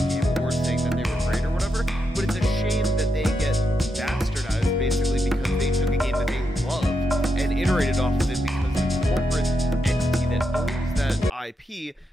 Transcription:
Already playing: upright bass F#1, nylon-string guitar F#3 C#4 F4 D#5
0.10 shaker
0.20 upright bass E1, nylon-string guitar E3 B3 G#4, kick, shaker
0.25 nylon-string guitar D#5
0.36 high bongo
0.51 shaker
0.64 shaker
0.78 shaker
0.92 high bongo
1.03 upright bass B1, nylon-string guitar E3 B3 G#4, finger snap, kick, shaker
1.08 nylon-string guitar D#5
1.19 upright bass E1, shaker
1.33 high bongo, shaker
1.60 kick, shaker
1.74 shaker
1.88 finger snap, high bongo, shaker
2.15 upright bass G#1, shaker
2.29 high bongo, shaker
2.40 upright bass G#1, nylon-string guitar G#3 F#4 B4, kick, shaker
2.45 nylon-string guitar C#5
2.71 shaker
2.84 high bongo, shaker
2.99 shaker
3.23 upright bass D#2, nylon-string guitar G#3 F#4 B4, kick, high bongo, shaker
3.28 nylon-string guitar C#5
3.39 upright bass G#1, shaker
3.54 shaker
3.80 upright bass D#2, kick, high bongo, shaker
3.94 upright bass D#2, shaker
4.08 upright bass B1, finger snap, shaker
4.21 upright bass G#1, kick, high bongo
4.36 shaker
4.49 upright bass G#1, shaker
4.61 upright bass F#1, nylon-string guitar F#3 C#4 F4, kick, shaker
4.65 nylon-string guitar A#4
4.91 high bongo, shaker
5.05 shaker
5.18 shaker
5.31 high bongo
5.43 upright bass C#2, nylon-string guitar F#3 C#4 F4, finger snap, kick, shaker
5.48 nylon-string guitar A#4
5.59 upright bass F#1, shaker
5.73 shaker
5.87 high bongo
6.00 kick, low woodblock, shaker
6.13 low woodblock, shaker
6.28 finger snap, high bongo, shaker
6.56 upright bass A#1, shaker
6.70 shaker
6.81 upright bass F#1, nylon-string guitar F#3 C#4 F4, kick, high bongo, shaker
6.85 nylon-string guitar D#5
7.11 low woodblock, shaker
7.24 high bongo, shaker
7.39 shaker
7.63 upright bass C#2, nylon-string guitar F#3 C#4 F4, kick, shaker
7.68 nylon-string guitar D#5
7.79 upright bass F#1, high bongo, shaker
7.93 shaker
8.20 upright bass C#2, kick, high bongo, shaker
8.34 upright bass C#2, shaker
8.48 finger snap, shaker
8.62 kick
8.75 upright bass F#1, nylon-string guitar F#3 C#4 F4 D#5, high bongo, shaker
8.90 shaker
9.01 upright bass E1, nylon-string guitar E3 B3 G#4, kick, shaker
9.06 nylon-string guitar D#5
9.17 high bongo
9.32 shaker
9.45 shaker
9.59 shaker
9.72 high bongo
9.83 upright bass B1, nylon-string guitar E3 B3 G#4, kick, shaker
9.88 nylon-string guitar D#5
9.99 upright bass E1, shaker
10.14 high bongo, shaker
10.41 kick, low woodblock, shaker
10.54 low woodblock, shaker
10.68 finger snap, high bongo, shaker
10.96 upright bass G#1, shaker
11.10 high bongo, shaker
11.21 upright bass G#1, nylon-string guitar G#3 F#4 A#4 B4, kick, shaker
11.26 nylon-string guitar C#5

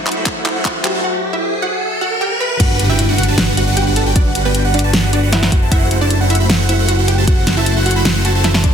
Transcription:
Already playing: analog synth bass F#1, synth keys F#3 F#4 A4 C5 E5, supersaw synth A3 E4 F#4 C5 F#5, analog synth pad A3 E4 F#4, riser
0.07 synth pluck E4 E5, clap, closed hi-hat
0.12 closed hi-hat
0.17 supersaw synth A3 E4 F#4 C5 B5
0.26 supersaw synth A3 F#4 C5 F#5, kick, clap, closed hi-hat
0.46 supersaw synth A3 E4 F#4 C5 F#5, synth pluck E4 E5, clap, closed hi-hat
0.56 supersaw synth A3 E4 F#4 C5 F#5
0.65 synth pluck F#4 F#5, kick, clap, closed hi-hat
0.75 supersaw synth A3 E4 F#4 C5 F#5
0.83 synth keys F#3 F#4 A4 C5 E5, synth pluck G4 G5, clap, closed hi-hat
0.95 supersaw synth A3 E4 F#4 C5 A5
1.04 synth pluck F#4 F#5
1.33 synth pluck E4 E5
1.62 synth pluck F#4 F#5
2.01 synth pluck F#4 F#5
2.21 synth pluck G4 G5
2.40 synth pluck B4 B5
2.60 analog synth bass G1, supersaw synth G3 D4 F#4 B4 F#5, synth pluck F#4 F#5, digital synth lead F#5, kick, closed hi-hat, crash, impact
2.79 supersaw synth G3 D4 F#4 B4 F#5, digital synth lead F#5, closed hi-hat
2.89 supersaw synth G3 D4 F#4 B4 G5, synth pluck E4 E5, digital synth lead G5
2.99 closed hi-hat
3.09 supersaw synth G3 D4 F#4 B4 F#5, digital synth lead F#5
3.18 synth pluck F#4 F#5, closed hi-hat
3.23 closed hi-hat
3.28 supersaw synth G3 D4 F#4 B4 A5, digital synth lead A5
3.38 supersaw synth G3 D4 F#4 B4 F#5, digital synth lead F#5, snare, closed hi-hat
3.57 supersaw synth G3 D4 F#4 B4 F#5, synth pluck F#4 F#5, digital synth lead F#5, closed hi-hat
3.67 supersaw synth G3 D4 F#4 B4 F#5, digital synth lead F#5
3.77 synth pluck G4 G5, closed hi-hat
3.87 supersaw synth G3 D4 F#4 B4 F#5, digital synth lead F#5
3.96 synth pluck A4 A5, closed hi-hat
4.06 supersaw synth G3 D4 F#4 B4 G5, digital synth lead G5
4.16 supersaw synth G3 D4 F#4 B4 F#5, synth pluck D4 D5, digital synth lead F#5, kick, closed hi-hat
4.35 supersaw synth G3 D4 F#4 B4 F#5, digital synth lead F#5, closed hi-hat
4.45 supersaw synth G3 D4 F#4 B4 G5, synth pluck B3 B4, digital synth lead G5
4.55 closed hi-hat
4.65 supersaw synth G3 D4 F#4 B4 F#5, digital synth lead F#5
4.74 synth pluck D4 D5, closed hi-hat
4.79 closed hi-hat
4.84 supersaw synth G3 D4 F#4 B4 A5, digital synth lead A5
4.93 supersaw synth G3 D4 F#4 B4 F#5, digital synth lead F#5, snare, closed hi-hat
5.13 supersaw synth G3 D4 F#4 B4 F#5, synth pluck D4 D5, digital synth lead F#5, closed hi-hat
5.23 supersaw synth G3 D4 F#4 B4 F#5, digital synth lead F#5
5.33 synth pluck E4 E5, snare, closed hi-hat
5.43 supersaw synth A3 E4 F#4 C5 F#5, digital synth lead F#5, snare
5.52 analog synth bass F#1, synth pluck F#4 F#5, kick, closed hi-hat
5.62 supersaw synth A3 E4 F#4 C5 A5, digital synth lead A5
5.72 supersaw synth A3 E4 F#4 C5 F#5, synth pluck E4 E5, digital synth lead F#5, kick, closed hi-hat
5.91 supersaw synth A3 E4 F#4 C5 F#5, digital synth lead F#5, closed hi-hat
6.01 supersaw synth A3 E4 F#4 C5 A5, synth pluck D4 D5, digital synth lead A5
6.10 closed hi-hat
6.21 supersaw synth A3 E4 F#4 C5 F#5, digital synth lead F#5
6.30 synth pluck E4 E5, closed hi-hat
6.35 closed hi-hat
6.40 supersaw synth A3 E4 F#4 C5 B5, digital synth lead B5
6.50 supersaw synth A3 E4 F#4 C5 F#5, digital synth lead F#5, snare, closed hi-hat
6.69 supersaw synth A3 E4 F#4 C5 F#5, synth pluck E4 E5, digital synth lead F#5, closed hi-hat
6.79 supersaw synth A3 E4 F#4 C5 F#5, digital synth lead F#5
6.88 synth pluck F#4 F#5, closed hi-hat
6.99 supersaw synth A3 E4 F#4 C5 F#5, digital synth lead F#5
7.08 synth pluck G4 G5, closed hi-hat
7.18 supersaw synth A3 E4 F#4 C5 A5, digital synth lead A5
7.27 synth pluck F#4 F#5, digital synth lead F#5, kick, closed hi-hat
7.47 supersaw synth A3 E4 F#4 C5 F#5, digital synth lead F#5, snare, closed hi-hat
7.57 supersaw synth A3 E4 F#4 C5 A5, synth pluck E4 E5, digital synth lead A5
7.66 closed hi-hat
7.77 supersaw synth A3 E4 F#4 C5 F#5, digital synth lead F#5
7.86 synth pluck F#4 F#5, closed hi-hat
7.91 closed hi-hat
7.96 supersaw synth A3 E4 F#4 C5 B5, digital synth lead B5
8.05 supersaw synth A3 E4 F#4 C5 F#5, digital synth lead F#5, snare, closed hi-hat
8.25 supersaw synth A3 E4 F#4 C5 A5, synth pluck F#4 F#5, digital synth lead A5, closed hi-hat
8.35 supersaw synth A3 E4 F#4 C5 A5, digital synth lead A5
8.44 synth pluck E4 E5, snare, closed hi-hat
8.54 supersaw synth A3 E4 F#4 C5 A5, digital synth lead A5, snare
8.64 supersaw synth A3 E4 F#4 C5 A5, synth pluck D4 D5, digital synth lead A5, kick, closed hi-hat

